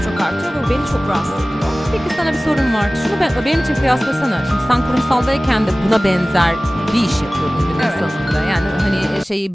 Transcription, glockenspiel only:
Already playing: G6
0.17 F6
0.64 D6
1.09 D#6
1.13 D6
2.10 A#6
2.58 G6
3.55 G6
4.03 F6
4.51 D#6
4.99 D#6
5.92 F6
6.41 D6
7.32 D6
7.79 G6
8.27 F#6
8.80 F#6

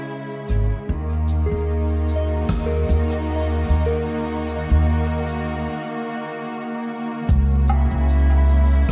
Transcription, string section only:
Already playing: C#3 G#3 E4
0.88 D#3
0.96 A#3
1.37 D#4
2.04 F#4
7.29 C#3
7.60 G#3
7.69 E4

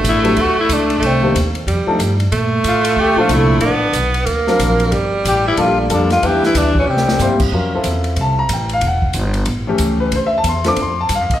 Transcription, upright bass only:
0.04 A1
0.37 D2
0.56 muted upright bass stroke
0.69 C#2
1.02 C2
1.35 D#2
1.67 F2
1.87 muted upright bass stroke
1.99 G2
2.32 A#2
2.64 A2
2.96 D2
3.16 muted upright bass stroke
3.29 C2
3.61 A1
3.93 B1
4.26 D2
4.59 A#1
4.92 G1
5.25 A1
5.57 A#1
5.90 F2
6.22 E2
6.55 D2
6.86 C2
7.19 G2
7.52 F2
7.84 E2
8.16 C2
8.49 A1
8.82 E1
9.14 G1
9.46 A1
9.79 C#2
10.12 D2
10.44 E2
10.77 F2
11.09 G2
11.21 F2
11.31 D2

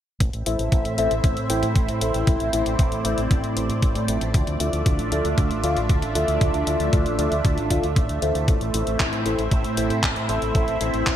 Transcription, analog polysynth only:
0.46 E4 A4 C5 E5
0.98 E4 A4 C5 E5
1.50 E4 A4 C5 G5
2.02 E4 A4 C5 E5
2.53 E4 A4 C5 E5
3.05 E4 A4 C5 E5
3.57 E4 A4 C5 G5
4.08 F4 A4 D5 E5
4.60 F4 A4 D5 E5
5.12 F4 A4 D5 E5
5.64 F4 A4 D5 F5
6.15 F4 A4 D5 E5
6.67 F4 A4 D5 E5
7.19 F4 A4 D5 E5
7.71 F4 A4 D5 F5
8.22 E4 A4 C5 E5
8.74 E4 A4 C5 E5
9.26 E4 A4 C5 E5
9.77 E4 A4 C5 G5
10.29 E4 A4 C5 E5
10.81 E4 A4 C5 E5

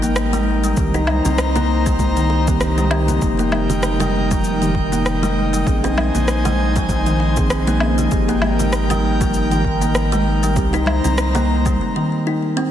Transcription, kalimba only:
0.02 A#3
0.33 G#3
0.64 G3
0.94 D#4
1.25 C4
1.56 A#3
1.86 G3
2.17 D#3
2.48 A#3
2.78 G3
2.91 C4
3.08 A#3
3.39 A#3
3.70 G#3
4.00 G3
4.31 F3
4.62 D#3
4.92 A#3
5.23 G#3
5.53 G3
5.84 C4
6.15 A#3
6.45 G#3
6.76 F3
7.06 D#3
7.37 C4
7.67 A#3
7.98 G#3
8.29 A#3
8.59 G#3
8.90 G3
9.21 F3
9.51 D#3
9.81 A#3
10.12 G#3
10.43 G3
10.74 D#4
11.04 C4
11.35 A#3
11.66 G3
11.96 D#3
12.27 D#4
12.57 C4

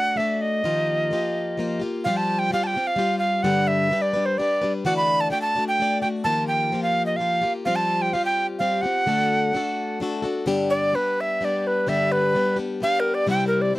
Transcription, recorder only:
Already playing: F#5
0.17 E5
0.41 D#5
2.04 F5
2.17 A5
2.39 G5
2.53 F5
2.64 G5 A5
2.87 F5
3.19 F5
3.43 F#5
3.67 E5
4.02 D5
4.26 C5
4.38 D5
4.85 F#5
4.97 B5
5.21 A5
5.31 G5
5.42 A5
5.68 G5
6.02 G5
6.24 A5
6.48 G5
6.83 F5
7.06 D#5
7.16 F5
7.65 F5
7.76 A5
8.02 G5
8.13 F5
8.25 G5
8.59 F5
8.81 F#5
10.70 D5
10.95 B4
11.21 E5
11.45 D5
11.67 B4
11.89 E5
12.12 B4
12.83 F5
13.00 A#4
13.14 D5
13.30 G5
13.47 A#4
13.62 D5

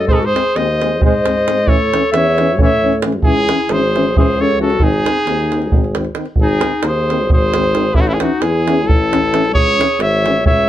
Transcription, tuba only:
Already playing: F#2
0.09 G#2
0.56 D#2
1.03 G#2
1.66 A2
2.13 E2
2.58 A2
3.22 C#2
3.69 G#1
4.16 C#2
4.80 G#1
5.26 D#2
5.72 G#1
6.37 G#1
6.83 D#2
7.29 G#1
7.94 A1
8.41 E2
8.88 A1
9.52 C#2
9.99 G#1
10.45 C#2

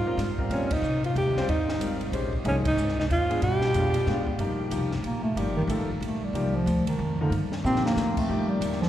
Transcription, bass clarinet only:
Already playing: G#2
0.50 G#2
0.69 G#2
1.02 G#2
1.13 C3
1.45 G#2
2.46 G#2
2.67 G#2
3.00 G2
3.09 G#2
3.40 B2
5.06 A#3
5.23 A3
5.38 G3
5.56 D#3
6.04 A3
6.24 G3
6.55 F3
6.87 D#3
7.21 D3
7.66 C4
7.86 A#3
8.18 A3
8.48 G3
8.81 F3

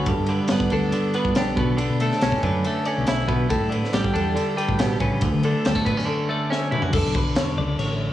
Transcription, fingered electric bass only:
0.07 G1
0.19 G2
0.50 G1
0.72 D2
1.25 G1
1.37 A#1
1.57 B1
1.90 B2
2.22 B1
2.43 F#2
2.98 B1
3.08 B1
3.51 A1
3.61 A2
3.94 A1
4.15 E2
4.69 A1
4.80 A1
5.22 D2
5.34 D3
5.67 D2
5.87 A1
6.93 E1
7.05 B1
7.37 E1
7.59 C#2
7.79 A1

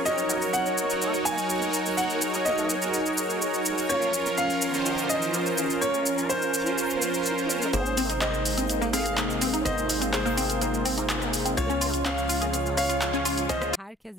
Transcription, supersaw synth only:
0.06 D#4 F#4 A#4 C#5
0.90 D#4 F#4 A#4 C#5
1.97 D#4 F#4 A#4 C#5
2.82 D#4 F#4 A#4 C#5
3.89 C#4 F4 A#4 C#5
4.74 C#4 F4 A#4 C5
5.81 C#4 F4 A#4
6.66 C#4 F4 A#4 C5
7.73 G#4
8.58 D#4 G#4 A#4 C5
9.65 D#4 G#4 A#4 C5
10.50 D#4 G#4 A#4 C5
11.57 C#4 F4 C#5
12.41 C#4 F4 G#4 C#5
13.49 C#4 F4 G#4 F5

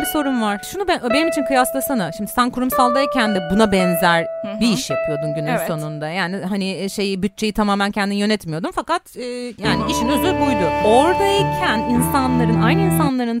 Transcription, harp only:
Already playing: A4
0.00 F#5
1.10 E5
2.72 D5
3.25 F#5
3.79 E5
4.90 E5
9.64 D2
10.22 A2
10.80 F#3
11.37 D3
11.95 E2
12.53 B2

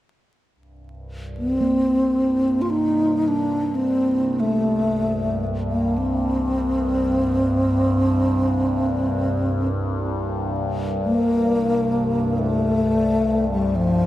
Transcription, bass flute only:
1.39 C4
2.62 F4
2.70 D#4
3.28 D4
3.75 C4
4.40 A3
5.70 A#3
5.98 C4
11.05 A#3
12.38 A3
13.52 G3
13.76 F3

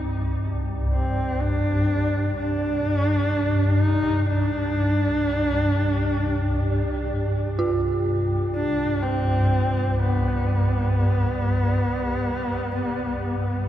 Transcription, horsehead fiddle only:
0.93 C4
1.41 D4
2.37 D4
3.79 D#4
4.26 D4
8.55 D4
9.03 C4
9.99 B3

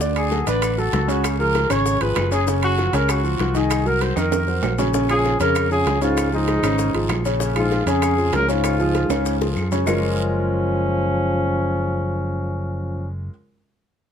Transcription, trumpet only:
0.17 G#4
0.47 B4
0.79 A4
1.10 F#4
1.40 A#4
1.71 C#5
2.02 B4
2.33 G#4
2.64 F#4
2.95 A#4
3.10 F#4
3.57 G#4
3.87 A#4
4.02 C5
4.18 A#4
5.10 G#4
5.41 A#4
5.72 G#4
6.03 F4
6.34 D#4
7.57 F4
7.88 G#4
8.34 A#4
8.50 F4
9.88 C#4

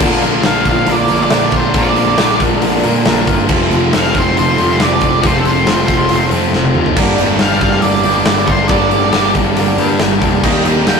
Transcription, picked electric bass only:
0.01 A#1
0.24 A#1
0.44 A#1
0.65 A#1
0.87 A#1
1.09 A#1
1.32 A#1
1.75 A#1
2.18 A#1
2.63 A#1
2.85 A#2
3.07 A#1
3.28 G1
3.50 F1
3.72 F1
3.94 F1
4.15 F1
4.37 F1
4.58 F1
4.80 F1
5.24 F1
5.67 F1
6.10 F1
6.32 F2
6.53 F1
6.75 D#2
6.96 G1
7.20 G1
7.40 G1
7.61 G1
7.83 G1
8.05 G1
8.27 G1
8.70 G1
9.13 G1
9.57 G1
9.78 G2
10.00 G1
10.22 F1
10.43 D#2
10.65 D#2
10.86 D#2

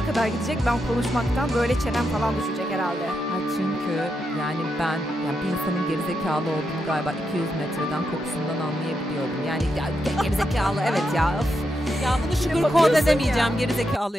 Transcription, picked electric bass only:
Already playing: A2
0.14 E2
0.59 B1
1.49 D2
1.93 E2
2.17 D2
9.60 D2
10.50 A1
10.74 D3
11.42 D2
12.33 A1
12.56 D3
13.24 A1

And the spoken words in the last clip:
kadar gidecek. Ben konuşmaktan böyle çenem falan düşecek herhalde. Ay çünkü yani ben yani bir insanın gerizekalı olduğunu galiba 200 metreden kokusundan anlayabiliyorum. Yani ya, ge- gerizekalı evet ya. Of. Ya bunu sugar coat edemeyeceğim ya. gerizekalı